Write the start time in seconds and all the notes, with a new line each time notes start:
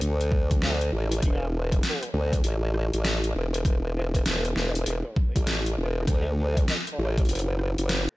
0.01 D2, closed hi-hat
0.21 closed hi-hat
0.32 kick
0.51 kick, closed hi-hat
0.62 snare
0.81 closed hi-hat
0.92 A1
1.12 closed hi-hat
1.22 E1, kick, cross-stick, closed hi-hat
1.72 kick, closed hi-hat
1.83 snare, closed hi-hat
2.03 cross-stick, closed hi-hat
2.14 D2
2.33 kick, closed hi-hat
2.44 A1, closed hi-hat
2.74 cross-stick
2.94 A1, closed hi-hat
3.05 snare, closed hi-hat
3.24 closed hi-hat
3.35 E1
3.54 closed hi-hat
3.65 kick, cross-stick, closed hi-hat
4.15 kick, closed hi-hat
4.26 E1, snare, closed hi-hat
4.45 cross-stick, closed hi-hat
4.56 E1, snare
4.75 closed hi-hat
4.86 E1, closed hi-hat
5.16 kick
5.36 A1, kick, closed hi-hat
5.47 snare, closed hi-hat
5.66 closed hi-hat
5.77 E1
6.07 D2, kick, cross-stick, closed hi-hat
6.57 kick, closed hi-hat
6.68 snare, closed hi-hat
6.87 cross-stick, closed hi-hat
6.95 A1, cross-stick
7.05 cross-stick
7.08 cross-stick
7.18 kick, closed hi-hat
7.25 F#1, closed hi-hat
7.29 closed hi-hat
7.35 closed hi-hat
7.39 closed hi-hat
7.59 cross-stick
7.78 F#1, closed hi-hat
7.89 snare, closed hi-hat